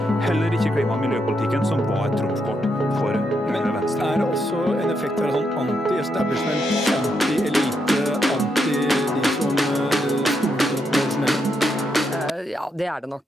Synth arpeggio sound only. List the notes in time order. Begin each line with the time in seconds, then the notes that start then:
0.09 G#3
0.26 G#4
0.60 G#3
0.77 G#4
1.11 G#3
1.28 G#4
1.62 G#3
1.79 G#4
2.13 G#3
2.30 G#4
2.63 G#3
2.80 G#4
3.14 G#3
3.31 G#4
3.65 G#3
3.82 G#4
4.16 G#3
4.33 G#4
4.67 G#3
4.84 G#4
5.18 G#3
5.35 G#4
5.68 G#3
5.85 G#4
6.19 G#3
6.36 D#4
6.70 G#3
6.87 G#3
7.04 G#4
7.38 G#3
7.55 G#4
7.89 G#3
8.06 G#4
8.40 G#3
8.57 G#4
8.90 G#3
9.07 G#4
9.41 G#3
9.58 G#4
9.92 G#3
10.09 G#4
10.43 G#3
10.60 G#4
10.94 G#3
11.11 G#4
11.45 G#3
11.62 G#4
11.96 G#3
12.12 G#4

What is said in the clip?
Heller ikke klima- og miljøpolitikken, som var et trumfkort for Men Venstre. Men er det også en effekt av sånn anti-establishment, anti-elite, anti de som store og tradisjonelle? Uh, ja, det er det nok.